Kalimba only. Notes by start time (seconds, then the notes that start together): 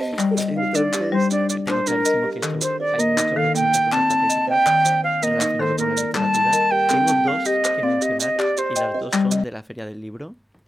0.01 C5 D#5
0.19 D5
0.38 G3
0.57 D#4
0.75 D5
0.94 G4
1.13 C5
1.31 D4
1.69 A5
1.87 D4
2.24 G4 A#4
2.42 A4
2.61 D#3
2.80 C5
2.98 A#4
3.17 D#4
3.36 A4
3.55 A#3
3.92 D5
4.10 C4
4.47 C5 D#5
4.66 D5
4.85 D#3
5.04 C5
5.23 A#4
5.41 D#4
5.60 A5
5.78 A#3
6.15 A4
6.34 G3
6.72 G4 A#4
6.90 A4
7.09 C4
7.27 A5
7.65 C5
7.84 F5
8.02 G4
8.39 D5
8.58 G4
8.94 C5 D#5
9.13 D5
9.31 G3